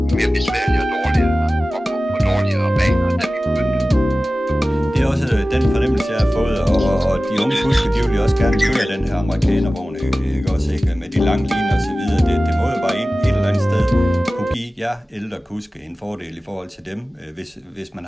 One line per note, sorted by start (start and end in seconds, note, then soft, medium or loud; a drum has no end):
0.00 0.15 C#2 medium
0.00 0.11 B3 medium
0.00 0.13 D#4 medium
0.00 0.14 F4 medium
0.00 0.10 G#4 medium
0.09 1.04 B3 medium
0.09 1.04 D#4 medium
0.09 kick medium
0.09 closed hi-hat medium
0.14 0.42 B1 medium
0.14 1.05 F4 medium
0.14 0.22 G4 medium
0.23 1.09 G#4 medium
0.35 closed hi-hat soft
0.45 cross-stick loud
0.45 closed hi-hat medium
0.49 0.57 B1 soft
0.49 1.20 G5 loud
0.67 0.79 B1 medium
0.67 kick medium
0.67 closed hi-hat soft
0.80 closed hi-hat medium
1.04 1.15 D2 medium
1.04 cross-stick soft
1.04 closed hi-hat soft
1.14 1.63 D#2 loud
1.14 2.36 A#3 medium
1.14 2.36 C4 medium
1.14 kick loud
1.14 closed hi-hat medium
1.18 2.37 F4 medium
1.18 2.38 G4 medium
1.18 1.51 F5 medium
1.49 1.62 G5 medium
1.49 closed hi-hat medium
1.60 1.72 F5 medium
1.71 1.79 D#5 medium
1.71 cross-stick soft
1.71 closed hi-hat soft
1.78 1.87 F5 medium
1.86 2.57 D#5 medium
1.86 cross-stick loud
1.86 closed hi-hat medium
2.09 2.14 G2 soft
2.20 2.91 G2 medium
2.20 kick medium
2.20 closed hi-hat medium
2.40 closed hi-hat soft
2.51 closed hi-hat medium
2.55 3.17 C5 loud
2.76 kick medium
2.85 3.79 A#3 medium
2.85 3.80 C4 medium
2.85 kick medium
2.85 closed hi-hat medium
2.90 3.18 F2 medium
2.90 3.81 F4 medium
2.90 3.82 A#4 medium
3.10 closed hi-hat soft
3.18 3.24 F5 medium
3.18 closed hi-hat medium
3.23 3.94 D#5 loud
3.23 cross-stick loud
3.43 3.56 D#2 medium
3.43 closed hi-hat soft
3.56 3.87 B1 medium
3.56 closed hi-hat medium
3.80 cross-stick soft
3.80 closed hi-hat soft
3.90 4.21 C2 loud
3.90 5.11 A#3 medium
3.90 5.12 D4 medium
3.90 5.13 E4 medium
3.90 4.65 C5 medium
3.90 kick loud
3.90 closed hi-hat medium
3.96 5.14 G4 medium
4.10 closed hi-hat soft
4.24 closed hi-hat medium
4.47 4.89 D2 medium
4.47 cross-stick soft
4.47 closed hi-hat soft
4.62 5.06 A#4 medium
4.62 cross-stick loud
4.62 closed hi-hat medium
4.83 closed hi-hat soft
4.96 5.25 E2 medium
4.96 kick medium
4.96 closed hi-hat medium
5.16 closed hi-hat soft
5.27 6.01 G4 medium
5.27 closed hi-hat medium
5.32 kick medium
5.53 5.63 D2 medium
5.53 closed hi-hat soft
5.61 6.56 A#3 medium
5.61 kick medium
5.61 closed hi-hat medium
5.65 5.83 C2 medium
5.65 6.56 D4 medium
5.65 6.57 E4 medium
5.65 5.74 F#4 medium
5.75 6.61 G4 medium
5.86 5.98 C2 medium
5.86 closed hi-hat soft
5.97 6.70 D5 medium
5.97 cross-stick loud
5.97 closed hi-hat medium
6.19 6.31 A#1 medium
6.19 kick medium
6.19 closed hi-hat soft
6.32 closed hi-hat medium
6.36 6.53 D#1 medium
6.56 6.67 E1 medium
6.56 cross-stick soft
6.56 closed hi-hat medium
6.67 7.15 F1 medium
6.67 7.88 G#3 medium
6.67 7.89 C4 medium
6.67 7.39 C5 medium
6.67 kick medium
6.67 closed hi-hat medium
6.71 7.89 D#4 soft
6.71 6.78 F#4 medium
6.79 7.93 G4 medium
7.01 closed hi-hat medium
7.24 cross-stick soft
7.24 closed hi-hat soft
7.38 8.08 A#4 medium
7.38 cross-stick loud
7.38 closed hi-hat medium
7.61 7.66 G#1 soft
7.72 8.30 G#1 medium
7.72 kick medium
7.72 closed hi-hat medium
7.92 closed hi-hat soft
8.03 closed hi-hat medium
8.07 9.09 G4 medium
8.28 kick medium
8.36 9.31 G#3 medium
8.36 kick medium
8.36 closed hi-hat medium
8.41 8.70 G1 loud
8.41 9.32 C4 medium
8.41 9.33 D#4 medium
8.41 9.33 A#4 medium
8.62 closed hi-hat soft
8.73 cross-stick loud
8.73 closed hi-hat medium
8.94 closed hi-hat soft
8.99 9.08 F1 medium
9.07 closed hi-hat soft
9.11 9.39 A1 medium
9.31 cross-stick soft
9.31 closed hi-hat medium
9.42 9.73 A#1 loud
9.42 10.63 G#3 medium
9.42 10.64 C4 medium
9.42 10.65 D4 medium
9.42 kick loud
9.42 closed hi-hat medium
9.48 10.66 G4 medium
9.76 closed hi-hat medium
9.99 10.41 C2 medium
9.99 cross-stick soft
9.99 closed hi-hat soft
10.13 cross-stick loud
10.13 closed hi-hat medium
10.47 10.77 D2 medium
10.47 kick medium
10.47 closed hi-hat medium
10.67 closed hi-hat soft
10.78 closed hi-hat medium
10.83 kick medium
11.12 12.07 G#3 medium
11.12 kick medium
11.12 closed hi-hat medium
11.17 11.46 C2 medium
11.17 12.08 C4 medium
11.17 12.09 D4 medium
11.17 12.10 G4 loud
11.38 closed hi-hat soft
11.48 11.60 A#1 soft
11.48 11.86 G5 loud
11.48 cross-stick loud
11.48 closed hi-hat medium
11.70 11.83 A#1 medium
11.70 kick medium
11.70 closed hi-hat soft
11.84 11.97 G#5 medium
11.84 closed hi-hat medium
11.95 12.08 G5 medium
12.06 12.18 D2 medium
12.06 12.16 F5 medium
12.06 cross-stick soft
12.06 closed hi-hat medium
12.14 12.23 G5 medium
12.18 12.67 D#2 loud
12.18 13.39 A#3 medium
12.18 13.39 C4 medium
12.18 13.41 F4 medium
12.18 12.94 F5 loud
12.18 kick loud
12.18 closed hi-hat medium
12.23 13.41 G4 medium
12.52 closed hi-hat medium
12.75 cross-stick soft
12.75 closed hi-hat soft
12.89 13.62 D#5 medium
12.89 cross-stick loud
12.89 closed hi-hat medium
13.12 13.16 G2 soft
13.23 13.82 G2 medium
13.23 kick medium
13.23 closed hi-hat medium
13.43 closed hi-hat soft
13.54 closed hi-hat medium
13.61 14.28 C5 loud
13.80 kick medium
13.88 14.54 A#3 medium
13.88 closed hi-hat medium
13.92 14.22 F2 loud
13.92 14.54 C4 medium
13.92 14.54 F4 medium
13.92 14.54 A#4 medium
13.92 kick medium
14.14 closed hi-hat soft
14.25 cross-stick loud
14.25 closed hi-hat medium
14.30 14.54 C5 medium
14.47 14.54 D#2 medium
14.47 closed hi-hat soft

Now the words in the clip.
mere besværligt og dårligere, og på, på dårligere baner, da vi begyndte. Det er også øh, den fornemmelse, jeg har fået, og, og, og de unge kuske, de vil jo også gerne køre den her amerikanervogn, ikke også, ikke? med de lange linjer og så videre. Det, det må jo bare et, et eller andet sted kunne give jer ældre kuske en fordel i forhold til dem, øh, hvis, hvis man